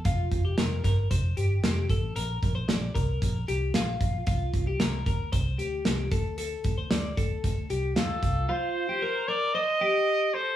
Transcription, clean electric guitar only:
0.06 F4
0.45 G4
0.58 A#4
0.84 A#4
1.11 C5
1.37 G4
1.90 A4
2.16 A#4
2.55 C5
2.68 D5
2.95 A#4
3.48 G4
3.75 F4
4.27 F4
4.67 G4
4.80 A#4
5.06 A#4
5.32 C5
5.58 G4
6.12 A4
6.38 A4
6.78 C5
6.91 D5
7.17 A4
7.70 G4
7.96 F4
8.49 F4
8.89 G4
9.02 A#4
9.28 A#4
9.55 C5
9.81 G4
10.34 A4

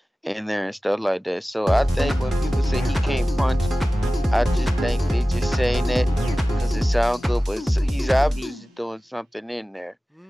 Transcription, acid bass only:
1.67 F2
1.88 F2
1.99 F2
2.10 F2
2.21 G#2
2.31 F2
2.53 F2
2.64 F2
2.74 C3
2.85 D#2
2.96 D#2
3.06 G#2
3.49 F2
3.60 F2
3.81 D#2
3.92 G#2
4.03 C3
4.46 F3
4.67 F2
4.78 G#2
4.99 F2
5.10 F2
5.31 F2
5.42 F2
5.53 F2
5.64 G#2
5.74 F2
5.96 F2
6.06 F2
6.17 C3
6.28 D#2
6.38 D#2
6.49 G#2

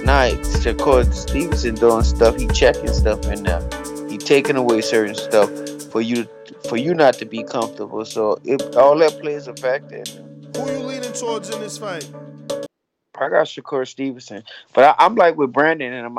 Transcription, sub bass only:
0.06 B1
0.43 F#1
0.92 B1
1.28 B1
1.65 B1
2.01 B1
2.39 F#1
2.87 B1
3.23 B1
3.61 B1

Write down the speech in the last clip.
Night, Shakur Stevenson doing stuff. He checking stuff in there. He taking away certain stuff for you for you not to be comfortable. So it all that plays a factor in there. Who you leaning towards in this fight? I got Shakur Stevenson, but I, I'm like with Brandon and him.